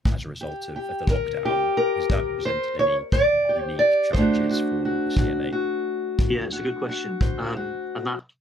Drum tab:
BD |o--o--o--o--|o--o--o--o--|